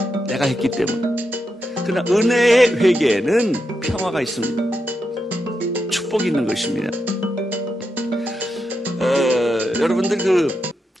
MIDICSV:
0, 0, Header, 1, 4, 480
1, 0, Start_track
1, 0, Key_signature, -2, "major"
1, 0, Tempo, 295567
1, 1432, Time_signature, 12, 3, 24, 8
1, 17396, End_track
2, 0, Start_track
2, 0, Title_t, "Kalimba"
2, 0, Program_c, 0, 108
2, 0, Note_on_c, 0, 55, 77
2, 0, Note_on_c, 0, 72, 68
2, 0, Note_on_c, 0, 74, 62
2, 206, Note_off_c, 0, 74, 0
2, 225, Note_on_c, 0, 74, 63
2, 227, Note_off_c, 0, 72, 0
2, 466, Note_off_c, 0, 55, 0
2, 474, Note_on_c, 0, 72, 63
2, 708, Note_on_c, 0, 70, 72
2, 949, Note_off_c, 0, 74, 0
2, 952, Note_on_c, 0, 69, 58
2, 1190, Note_off_c, 0, 70, 0
2, 1193, Note_off_c, 0, 72, 0
2, 1439, Note_on_c, 0, 70, 65
2, 1440, Note_on_c, 0, 58, 80
2, 1673, Note_off_c, 0, 69, 0
2, 1682, Note_on_c, 0, 75, 59
2, 1916, Note_off_c, 0, 58, 0
2, 2144, Note_off_c, 0, 70, 0
2, 2164, Note_on_c, 0, 70, 76
2, 2398, Note_off_c, 0, 75, 0
2, 2639, Note_off_c, 0, 70, 0
2, 2647, Note_on_c, 0, 72, 66
2, 2854, Note_off_c, 0, 72, 0
2, 2874, Note_on_c, 0, 72, 60
2, 2875, Note_on_c, 0, 53, 79
2, 3097, Note_off_c, 0, 72, 0
2, 3116, Note_on_c, 0, 72, 63
2, 3353, Note_on_c, 0, 70, 62
2, 3354, Note_off_c, 0, 53, 0
2, 3602, Note_on_c, 0, 69, 77
2, 3835, Note_off_c, 0, 72, 0
2, 3842, Note_on_c, 0, 67, 57
2, 4073, Note_off_c, 0, 70, 0
2, 4077, Note_off_c, 0, 69, 0
2, 4327, Note_on_c, 0, 70, 65
2, 4328, Note_on_c, 0, 58, 81
2, 4557, Note_off_c, 0, 67, 0
2, 4560, Note_on_c, 0, 74, 66
2, 4800, Note_off_c, 0, 58, 0
2, 5020, Note_off_c, 0, 70, 0
2, 5040, Note_on_c, 0, 70, 80
2, 5275, Note_off_c, 0, 74, 0
2, 5512, Note_on_c, 0, 72, 66
2, 5515, Note_off_c, 0, 70, 0
2, 5760, Note_on_c, 0, 51, 77
2, 5991, Note_off_c, 0, 72, 0
2, 6000, Note_on_c, 0, 67, 67
2, 6234, Note_off_c, 0, 51, 0
2, 6242, Note_on_c, 0, 70, 68
2, 6462, Note_off_c, 0, 67, 0
2, 6481, Note_on_c, 0, 67, 81
2, 6954, Note_off_c, 0, 67, 0
2, 6954, Note_off_c, 0, 70, 0
2, 7184, Note_on_c, 0, 58, 78
2, 7189, Note_on_c, 0, 70, 72
2, 7445, Note_on_c, 0, 74, 66
2, 7665, Note_off_c, 0, 58, 0
2, 7900, Note_off_c, 0, 70, 0
2, 7920, Note_on_c, 0, 70, 80
2, 8154, Note_off_c, 0, 74, 0
2, 8392, Note_off_c, 0, 70, 0
2, 8393, Note_on_c, 0, 72, 69
2, 8625, Note_on_c, 0, 53, 84
2, 8868, Note_off_c, 0, 72, 0
2, 8876, Note_on_c, 0, 69, 65
2, 9104, Note_off_c, 0, 53, 0
2, 9329, Note_off_c, 0, 69, 0
2, 9348, Note_on_c, 0, 69, 83
2, 9825, Note_off_c, 0, 69, 0
2, 10067, Note_on_c, 0, 58, 90
2, 10069, Note_on_c, 0, 70, 73
2, 10309, Note_on_c, 0, 74, 68
2, 10544, Note_off_c, 0, 58, 0
2, 10761, Note_off_c, 0, 70, 0
2, 10781, Note_on_c, 0, 70, 82
2, 11024, Note_off_c, 0, 74, 0
2, 11249, Note_on_c, 0, 72, 70
2, 11260, Note_off_c, 0, 70, 0
2, 11496, Note_on_c, 0, 55, 80
2, 11734, Note_off_c, 0, 72, 0
2, 11739, Note_on_c, 0, 70, 68
2, 11977, Note_on_c, 0, 74, 69
2, 11978, Note_off_c, 0, 55, 0
2, 12205, Note_off_c, 0, 70, 0
2, 12224, Note_on_c, 0, 70, 78
2, 12699, Note_off_c, 0, 74, 0
2, 12702, Note_off_c, 0, 70, 0
2, 12946, Note_on_c, 0, 70, 73
2, 12948, Note_on_c, 0, 58, 80
2, 13192, Note_on_c, 0, 74, 65
2, 13424, Note_off_c, 0, 58, 0
2, 13648, Note_off_c, 0, 70, 0
2, 13668, Note_on_c, 0, 70, 82
2, 13907, Note_off_c, 0, 74, 0
2, 14145, Note_off_c, 0, 70, 0
2, 14155, Note_on_c, 0, 72, 67
2, 14396, Note_on_c, 0, 53, 81
2, 14629, Note_off_c, 0, 72, 0
2, 14633, Note_on_c, 0, 69, 66
2, 14870, Note_off_c, 0, 53, 0
2, 14871, Note_on_c, 0, 72, 65
2, 15086, Note_off_c, 0, 69, 0
2, 15106, Note_on_c, 0, 69, 80
2, 15586, Note_off_c, 0, 69, 0
2, 15589, Note_off_c, 0, 72, 0
2, 15836, Note_on_c, 0, 70, 71
2, 15841, Note_on_c, 0, 58, 84
2, 16078, Note_on_c, 0, 74, 65
2, 16315, Note_off_c, 0, 58, 0
2, 16538, Note_off_c, 0, 70, 0
2, 16558, Note_on_c, 0, 70, 82
2, 16794, Note_off_c, 0, 74, 0
2, 17035, Note_off_c, 0, 70, 0
2, 17045, Note_on_c, 0, 72, 69
2, 17276, Note_on_c, 0, 51, 79
2, 17396, Note_off_c, 0, 51, 0
2, 17396, Note_off_c, 0, 72, 0
2, 17396, End_track
3, 0, Start_track
3, 0, Title_t, "Kalimba"
3, 0, Program_c, 1, 108
3, 0, Note_on_c, 1, 79, 66
3, 237, Note_on_c, 1, 55, 83
3, 475, Note_off_c, 1, 79, 0
3, 476, Note_on_c, 1, 72, 70
3, 714, Note_on_c, 1, 67, 62
3, 715, Note_off_c, 1, 55, 0
3, 958, Note_on_c, 1, 70, 80
3, 1182, Note_on_c, 1, 77, 62
3, 1195, Note_off_c, 1, 72, 0
3, 1434, Note_off_c, 1, 67, 0
3, 1435, Note_off_c, 1, 70, 0
3, 1674, Note_on_c, 1, 58, 81
3, 1908, Note_off_c, 1, 77, 0
3, 2153, Note_off_c, 1, 58, 0
3, 2393, Note_on_c, 1, 70, 74
3, 2864, Note_on_c, 1, 79, 66
3, 2873, Note_off_c, 1, 70, 0
3, 3106, Note_on_c, 1, 53, 76
3, 3345, Note_on_c, 1, 70, 62
3, 3349, Note_off_c, 1, 79, 0
3, 3590, Note_off_c, 1, 53, 0
3, 3591, Note_on_c, 1, 65, 58
3, 3825, Note_on_c, 1, 69, 71
3, 4069, Note_off_c, 1, 70, 0
3, 4072, Note_on_c, 1, 75, 63
3, 4308, Note_off_c, 1, 69, 0
3, 4312, Note_off_c, 1, 65, 0
3, 4548, Note_on_c, 1, 58, 84
3, 4792, Note_off_c, 1, 75, 0
3, 4795, Note_on_c, 1, 79, 64
3, 5030, Note_off_c, 1, 58, 0
3, 5269, Note_on_c, 1, 70, 76
3, 5512, Note_off_c, 1, 79, 0
3, 5750, Note_off_c, 1, 70, 0
3, 5993, Note_on_c, 1, 51, 85
3, 6233, Note_on_c, 1, 63, 67
3, 6457, Note_on_c, 1, 70, 64
3, 6471, Note_off_c, 1, 51, 0
3, 6705, Note_on_c, 1, 67, 81
3, 6932, Note_on_c, 1, 69, 69
3, 6950, Note_off_c, 1, 63, 0
3, 7181, Note_off_c, 1, 70, 0
3, 7186, Note_off_c, 1, 67, 0
3, 7430, Note_on_c, 1, 58, 84
3, 7658, Note_off_c, 1, 69, 0
3, 7670, Note_on_c, 1, 79, 71
3, 7907, Note_off_c, 1, 58, 0
3, 8153, Note_on_c, 1, 70, 83
3, 8387, Note_off_c, 1, 79, 0
3, 8628, Note_off_c, 1, 70, 0
3, 8635, Note_on_c, 1, 72, 69
3, 8872, Note_on_c, 1, 53, 88
3, 9099, Note_on_c, 1, 65, 69
3, 9109, Note_off_c, 1, 72, 0
3, 9334, Note_on_c, 1, 72, 64
3, 9347, Note_off_c, 1, 53, 0
3, 9570, Note_on_c, 1, 69, 83
3, 9817, Note_on_c, 1, 70, 65
3, 9820, Note_off_c, 1, 65, 0
3, 10055, Note_off_c, 1, 69, 0
3, 10057, Note_off_c, 1, 72, 0
3, 10299, Note_on_c, 1, 58, 87
3, 10534, Note_on_c, 1, 79, 65
3, 10539, Note_off_c, 1, 70, 0
3, 10779, Note_off_c, 1, 58, 0
3, 11023, Note_on_c, 1, 70, 84
3, 11257, Note_off_c, 1, 79, 0
3, 11498, Note_on_c, 1, 72, 70
3, 11501, Note_off_c, 1, 70, 0
3, 11736, Note_on_c, 1, 55, 84
3, 11979, Note_off_c, 1, 72, 0
3, 11980, Note_on_c, 1, 67, 73
3, 12216, Note_on_c, 1, 74, 67
3, 12218, Note_off_c, 1, 55, 0
3, 12459, Note_on_c, 1, 70, 81
3, 12700, Note_off_c, 1, 67, 0
3, 12705, Note_on_c, 1, 72, 67
3, 12938, Note_off_c, 1, 74, 0
3, 12940, Note_off_c, 1, 70, 0
3, 13185, Note_on_c, 1, 58, 85
3, 13423, Note_off_c, 1, 72, 0
3, 13426, Note_on_c, 1, 79, 67
3, 13663, Note_off_c, 1, 58, 0
3, 13906, Note_on_c, 1, 70, 74
3, 14144, Note_off_c, 1, 79, 0
3, 14385, Note_off_c, 1, 70, 0
3, 14391, Note_on_c, 1, 72, 69
3, 14631, Note_on_c, 1, 53, 89
3, 14867, Note_off_c, 1, 72, 0
3, 14874, Note_on_c, 1, 65, 69
3, 15108, Note_off_c, 1, 53, 0
3, 15116, Note_on_c, 1, 72, 65
3, 15348, Note_on_c, 1, 69, 80
3, 15590, Note_off_c, 1, 65, 0
3, 15590, Note_on_c, 1, 70, 66
3, 15827, Note_off_c, 1, 69, 0
3, 15831, Note_off_c, 1, 72, 0
3, 16062, Note_on_c, 1, 58, 82
3, 16308, Note_on_c, 1, 79, 64
3, 16310, Note_off_c, 1, 70, 0
3, 16546, Note_off_c, 1, 58, 0
3, 16792, Note_on_c, 1, 70, 76
3, 17030, Note_off_c, 1, 79, 0
3, 17272, Note_off_c, 1, 70, 0
3, 17278, Note_on_c, 1, 72, 69
3, 17396, Note_off_c, 1, 72, 0
3, 17396, End_track
4, 0, Start_track
4, 0, Title_t, "Drums"
4, 459, Note_on_c, 9, 70, 52
4, 621, Note_off_c, 9, 70, 0
4, 702, Note_on_c, 9, 70, 68
4, 865, Note_off_c, 9, 70, 0
4, 1179, Note_on_c, 9, 70, 56
4, 1341, Note_off_c, 9, 70, 0
4, 1417, Note_on_c, 9, 70, 80
4, 1580, Note_off_c, 9, 70, 0
4, 1912, Note_on_c, 9, 70, 58
4, 2075, Note_off_c, 9, 70, 0
4, 2148, Note_on_c, 9, 70, 75
4, 2310, Note_off_c, 9, 70, 0
4, 2628, Note_on_c, 9, 70, 55
4, 2790, Note_off_c, 9, 70, 0
4, 2871, Note_on_c, 9, 70, 71
4, 3033, Note_off_c, 9, 70, 0
4, 3351, Note_on_c, 9, 70, 58
4, 3513, Note_off_c, 9, 70, 0
4, 3593, Note_on_c, 9, 70, 75
4, 3755, Note_off_c, 9, 70, 0
4, 4069, Note_on_c, 9, 70, 62
4, 4231, Note_off_c, 9, 70, 0
4, 4302, Note_on_c, 9, 70, 76
4, 4465, Note_off_c, 9, 70, 0
4, 4786, Note_on_c, 9, 70, 55
4, 4949, Note_off_c, 9, 70, 0
4, 5029, Note_on_c, 9, 70, 74
4, 5191, Note_off_c, 9, 70, 0
4, 5512, Note_on_c, 9, 70, 56
4, 5675, Note_off_c, 9, 70, 0
4, 5745, Note_on_c, 9, 70, 76
4, 5907, Note_off_c, 9, 70, 0
4, 6229, Note_on_c, 9, 70, 61
4, 6392, Note_off_c, 9, 70, 0
4, 6469, Note_on_c, 9, 70, 78
4, 6631, Note_off_c, 9, 70, 0
4, 6950, Note_on_c, 9, 70, 63
4, 7113, Note_off_c, 9, 70, 0
4, 7194, Note_on_c, 9, 70, 84
4, 7357, Note_off_c, 9, 70, 0
4, 7677, Note_on_c, 9, 70, 64
4, 7839, Note_off_c, 9, 70, 0
4, 7916, Note_on_c, 9, 70, 78
4, 8078, Note_off_c, 9, 70, 0
4, 8630, Note_on_c, 9, 70, 73
4, 8793, Note_off_c, 9, 70, 0
4, 9108, Note_on_c, 9, 70, 58
4, 9271, Note_off_c, 9, 70, 0
4, 9342, Note_on_c, 9, 70, 65
4, 9505, Note_off_c, 9, 70, 0
4, 10053, Note_on_c, 9, 70, 77
4, 10215, Note_off_c, 9, 70, 0
4, 10540, Note_on_c, 9, 70, 55
4, 10703, Note_off_c, 9, 70, 0
4, 10767, Note_on_c, 9, 70, 71
4, 10929, Note_off_c, 9, 70, 0
4, 11248, Note_on_c, 9, 70, 52
4, 11410, Note_off_c, 9, 70, 0
4, 11485, Note_on_c, 9, 70, 72
4, 11647, Note_off_c, 9, 70, 0
4, 12211, Note_on_c, 9, 70, 70
4, 12374, Note_off_c, 9, 70, 0
4, 12694, Note_on_c, 9, 70, 56
4, 12856, Note_off_c, 9, 70, 0
4, 12940, Note_on_c, 9, 70, 77
4, 13103, Note_off_c, 9, 70, 0
4, 13420, Note_on_c, 9, 70, 59
4, 13582, Note_off_c, 9, 70, 0
4, 13649, Note_on_c, 9, 70, 81
4, 13812, Note_off_c, 9, 70, 0
4, 14132, Note_on_c, 9, 70, 58
4, 14294, Note_off_c, 9, 70, 0
4, 14374, Note_on_c, 9, 70, 80
4, 14537, Note_off_c, 9, 70, 0
4, 14859, Note_on_c, 9, 70, 64
4, 15021, Note_off_c, 9, 70, 0
4, 15104, Note_on_c, 9, 70, 77
4, 15266, Note_off_c, 9, 70, 0
4, 15586, Note_on_c, 9, 70, 66
4, 15749, Note_off_c, 9, 70, 0
4, 15823, Note_on_c, 9, 70, 87
4, 15985, Note_off_c, 9, 70, 0
4, 16304, Note_on_c, 9, 70, 66
4, 16466, Note_off_c, 9, 70, 0
4, 16549, Note_on_c, 9, 70, 85
4, 16712, Note_off_c, 9, 70, 0
4, 17033, Note_on_c, 9, 70, 63
4, 17196, Note_off_c, 9, 70, 0
4, 17273, Note_on_c, 9, 70, 80
4, 17396, Note_off_c, 9, 70, 0
4, 17396, End_track
0, 0, End_of_file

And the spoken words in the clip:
내가 했기 때문에. 그러나 은혜의 회개에는 평화가 있습니다. 축복이 있는 것입니다. 어, 여러분들 그